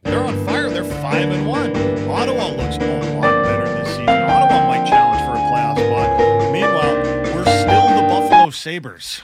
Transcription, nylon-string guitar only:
\new Staff \with { instrumentName = "Nylon-string guitar" } { \time 4/4 \key g \dorian \tempo 4 = 142 << { <e bes d'>4 <e bes d'>4 r8 <e bes d'>4 <e bes d'>8 | <e bes d'>4 <e bes d'>4. <e bes d'>4 <f bes c'>8~ | \key g \minor <f bes c'>4 r8 <f bes c'>4 <f bes c'>4 <c' f' aes'>8~ | <c' f' aes'>4. <b f' bes'>4 <b eis' ais'>4. |
<ees bes d'>4. <ees bes d'>4 <ees bes d'>4 <aes ees'>8 | } \\ { g,2 d2 | g,2 d2 | g,2 d2 | d2 cis2 |
c2 g,2 | } >> }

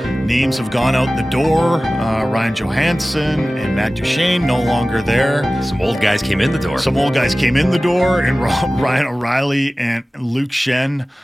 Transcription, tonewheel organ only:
\new Staff \with { instrumentName = "Tonewheel organ" } { \time 7/8 \key c \minor \tempo 4 = 117 << { r2. r8 | r2 r8 ees''8 g''8 | r2. r8 | r2. r8 |
r2. r8 | } \\ { r8. <f a c' ees' g'>8. r16 <f a c' ees' g'>4 r16 <f a c' ees' g'>8~ | <f a c' ees' g'>8 r16 <f a c' ees' a'>8. r16 <f a c' ees' g'>4 r16 <f a c' ees' g'>8 | r8. <ees bes c' d' g'>8. r16 <ees bes c' d' g'>4 r16 <ees bes c' d' f'>8~ | <ees bes c' d' f'>8 r16 <ees bes c' d' g'>8. r16 <ees bes c' d' g'>4 r16 <ees bes c' d' g'>8 |
r8. <f aes c' d' aes'>8. r16 <f aes c' d' aes'>4 r16 <f aes c' d' aes'>8 | } >> }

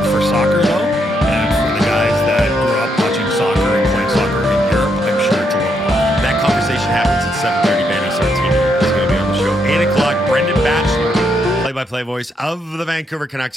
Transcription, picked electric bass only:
\new Staff \with { instrumentName = "Picked electric bass" } { \clef bass \time 4/4 \key g \dorian \tempo 4 = 103 g,,4. r8 d,4 g,,4 | c,8 r4. g,4 c,4 | g,,8 r4. d,4 g,,4 | f,,8 r4. c,4 f,,8 g,,8~ |
g,,4. r8 d,4 bes,,4 | }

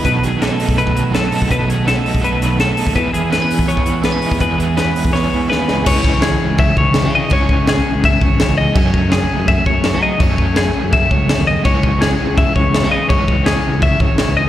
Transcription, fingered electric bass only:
\new Staff \with { instrumentName = "Fingered electric bass" } { \clef bass \time 4/4 \key cis \minor \tempo 4 = 166 b,,8 r4 r16 b,,8 b,,8 r4 b,,16 | b,,4.~ b,,16 b,,16 b,,4.~ b,,16 dis,16 | e,8 r4 r16 e,8 e,8 r4 e,16 | e,4.~ e,16 e,16 e,8 e,8 dis,8 cis,8 |
cis,4.~ cis,16 cis,8. cis,8. cis8. | cis,4.~ cis,16 cis,8. gis,,8. cis,8. | fis,4.~ fis,16 fis,8. fis,8. fis8. | fis,4.~ fis,16 fis,8. cis,8. dis,8. |
cis,4.~ cis,16 cis,8. cis,8. cis8. | cis,4.~ cis,16 cis,8. gis,,8. cis,8. | }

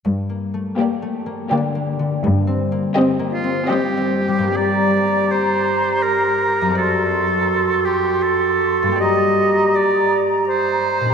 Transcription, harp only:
<<
  \new Staff \with { instrumentName = "Harp" } { \time 3/4 \key g \minor \tempo 4 = 82 r2. | r2. | <g, bes g' d''>2. | <fis, c' a' d''>2. |
<g, bes g' d''>2. | }
  \new Staff \with { instrumentName = "Harp" } { \time 3/4 \key g \minor \tuplet 3/2 { g,8 bes8 a8 bes8 a8 bes8 d8 bes8 d8 } | \tuplet 3/2 { g,8 c'8 bes8 c'8 bes8 c'8 g8 c'8 g8~ } | g2. | r2. |
r2. | }
>>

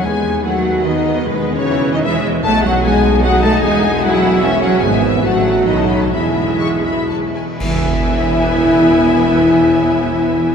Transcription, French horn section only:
\new Staff \with { instrumentName = "French horn section" } { \time 3/4 \key e \major \tempo 4 = 148 gis'4 fis'4 dis'4 | b8. cis'4 dis'16 e'8 r8 | a'8 fis'8 gis'4 fis'8 a'8 | gis'4 fis'4 e'8 fis'8 |
gis'8 e'8 fis'4 dis'4 | e'2 r4 | e'2.~ | e'2. | }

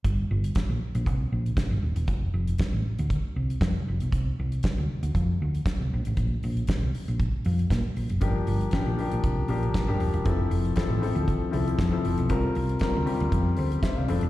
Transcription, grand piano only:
\new Staff \with { instrumentName = "Grand piano" } { \time 4/4 \key g \dorian \tempo 4 = 117 << { r1 | r1 | r1 | r1 |
r1 | r1 | r2 r8 <a' c''>8 <c'' e''>16 <d'' f''>8 r16 | } \\ { r1 | r1 | r1 | r1 |
<f bes d' g'>8 r8 <f bes d' g'>16 r16 <f bes d' g'>8 r8 <f bes d' g'>8 r16 <f bes d' g'>8 r16 | <f c' e' a'>8 r8 <f c' e' a'>16 r16 <f c' e' a'>8 r8 <f c' e' a'>8 r16 <f c' e' a'>8 r16 | <g c' f' bes'>8 r8 <g c' f' bes'>16 r16 <g c' f' g'>8 r4. <f c' d' a'>8 | } >> }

